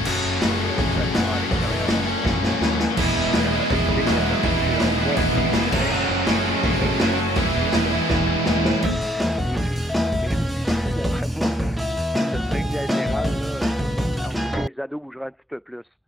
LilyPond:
<<
  \new Staff \with { instrumentName = "Lead electric guitar" } { \time 4/4 \key e \major \tempo 4 = 164 <fis fis'>4 <gis gis'>4 <gis gis'>4 <fis fis'>4 | <e e'>4 <dis' dis''>8 <cis' cis''>2 r8 | <e e'>4 <gis gis'>8 <gis gis'>4. <fis fis'>4 | <e e'>4 <dis' dis''>8 <b b'>2 r8 |
<fis fis'>4 <gis gis'>4 <gis gis'>4 <fis fis'>4 | <e e'>2.~ <e e'>8 r8 | <e' e''>4. <fis' fis''>8 <gis' gis''>4 <e' e''>4 | <cis' cis''>4 <b b'>4. r4. |
<e' e''>4. <fis' fis''>8 <gis' gis''>4 <e' e''>4 | <cis' cis''>4 <b b'>4. <fis' fis''>8 <gis' gis''>8 <gis' gis''>8 | }
  \new Staff \with { instrumentName = "Distorted electric guitar" } { \time 4/4 \key e \major <fis cis' fis' a'>4 <fis cis' fis' a'>8 <fis cis' fis' a'>8 <fis cis' fis' a'>4 <fis cis' fis' a'>8 <fis cis' fis' a'>8 | <fis cis' fis' a'>4 <fis cis' fis' a'>8 <fis cis' fis' a'>8 <fis cis' fis' a'>4 <fis cis' fis' a'>8 <fis cis' fis' a'>8 | <e gis b e' gis'>4 <e gis b e' gis'>8 <e gis b e' gis'>8 <e gis b e' gis'>4 <e gis b e' gis'>8 <e gis b e' gis'>8 | <e gis b e' gis'>4 <e gis b e' gis'>8 <e gis b e' gis'>8 <e gis b e' gis'>4 <e gis b e' gis'>8 <fis cis' fis' a'>8 |
<fis cis' fis' a'>4 <fis cis' fis' a'>8 <fis cis' fis' a'>8 <fis cis' fis' a'>4 <fis cis' fis' a'>8 <fis cis' fis' a'>8 | <e gis b e' gis'>4 <e gis b e' gis'>8 <e gis b e' gis'>8 <e gis b e' gis'>4 <e gis b e' gis'>8 <e gis b e' gis'>8 | r1 | r1 |
r1 | r1 | }
  \new Staff \with { instrumentName = "Distorted electric guitar" } { \time 4/4 \key e \major <fis cis' fis' a'>4 <fis cis' fis' a'>2~ <fis cis' fis' a'>8 <fis cis' fis' a'>8~ | <fis cis' fis' a'>4 <fis cis' fis' a'>2~ <fis cis' fis' a'>8 r8 | <e gis b e' gis'>4. <e gis b e' gis'>2~ <e gis b e' gis'>8 | <e gis b e' gis'>4. <e gis b e' gis'>2 <fis cis' fis' a'>8~ |
<fis cis' fis' a'>4 <fis cis' fis' a'>2~ <fis cis' fis' a'>8 r8 | <e gis b e' gis'>4. <e gis b e' gis'>2~ <e gis b e' gis'>8 | r1 | r1 |
r1 | r1 | }
  \new Staff \with { instrumentName = "Distorted electric guitar" } { \time 4/4 \key e \major r1 | r1 | <e gis b e'>4 <e gis b e'>8 <e gis b e'>8 <e gis b e'>4 <e gis b e'>8 <e gis b e'>8 | <e gis b e'>4 <e gis b e'>8 <e gis b e'>8 <e gis b e'>4 <e gis b e'>8 <fis a cis' fis'>8 |
<fis a cis' fis'>4 <fis a cis' fis'>8 <fis a cis' fis'>8 <fis a cis' fis'>4 <fis a cis' fis'>8 <fis a cis' fis'>8 | <e gis b e'>4 <e gis b e'>8 <e gis b e'>8 <e gis b e'>4 <e gis b e'>8 <e gis b e'>8 | r1 | r1 |
r1 | r1 | }
  \new Staff \with { instrumentName = "Picked electric bass" } { \clef bass \time 4/4 \key e \major fis,,8 fis,,8 fis,,4 fis,,4 fis,,4 | fis,,8 fis,,8 fis,,4 fis,,4 dis,4 | e,,8 e,,8 e,,4 e,,4 e,,4 | e,,8 e,,8 e,,4 e,,4 f,,8 fis,,8 |
fis,,8 fis,,8 fis,,4 fis,,4 fis,,4 | e,,8 e,,8 e,,4 e,,4 e,,4 | e,,8 gis,,8 e,8 e,,8 e,,8 e,,8 e,8 e,,8 | e,,4 e,,8 e,,8 e,,8 e,,8 dis,8 cis,8 |
cis,8 e,8 cis8 cis,8 cis,8 cis,8 cis8 cis,8 | cis,4 cis,8 cis,8 cis,8 cis,8 cis,8 e,,8 | }
  \new DrumStaff \with { instrumentName = "Drums" } \drummode { \time 4/4 cymc4 <hho sn>4 <hho bd>8 bd8 <hho sn>4 | <hho bd>4 <hho sn>4 <bd sn>8 sn8 sn8 sn8 | <cymc bd>4 <hho sn>4 <hho bd>8 bd8 <hho sn>4 | <hho bd>4 <hho sn>4 <hho bd>8 bd8 <hho sn>8 <cymc bd>8 |
r4 <hho sn>4 <hho bd>8 bd8 <hho sn>4 | <hho bd>4 <hho sn>4 <bd sn>4 sn8 sn8 | <cymc bd>8 hho8 <hho sn>8 <hho bd>8 <hho bd>8 hho8 <hho sn>8 <hho bd>8 | <hho bd>8 hho8 <hho sn>8 <hho bd>8 <hho bd>8 hho8 <hho sn>8 <hho bd>8 |
hho8 hho8 <hho sn>8 <hho bd>8 <hho bd>8 hho8 <hho sn>8 <hho bd>8 | <hho bd>8 hho8 <hho sn>8 <hho bd>8 <hho bd>8 hho8 sn8 tomfh8 | }
>>